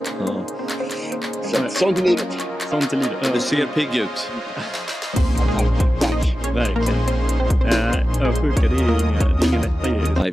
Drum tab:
CC |------------------------------------------------|------------------------------------------------|------------------------------------------------|x-----------------------------------------------|
HH |x-----x-----x-----x-----x-----x-----x-----x-----|x-----x-----x-----x-----x-----x-----x-----x-----|------------------------------------------------|x-----x-----x-----x-----x-----x-----x-----x-----|
CP |x-----------------x-----x--------x--------x-----|x-----x-----x-----x-----x-----x-----x-----x-----|------------------------------------------------|------------------------------------------------|
SD |------------------------------------------------|------------------------------------------------|------------------------------------o---o---o---|------------------------o-----------------------|
BD |------------------------------------------------|------------------------------------------------|------------------------------------------------|o-----------------o-----------o-----------------|

CC |------------------------------------------------|------------------------------------------------|
HH |x-----x-----x-----x-----x-----x-----x-----x-----|x-----x-----x-----x-----x-----x-----x-----x-----|
CP |------------------------------------------------|------------------------------------------------|
SD |------------------------o-----------------------|------------------------o-----------------------|
BD |------------------o-----------o-----------------|o-----------------o-----------o-----------------|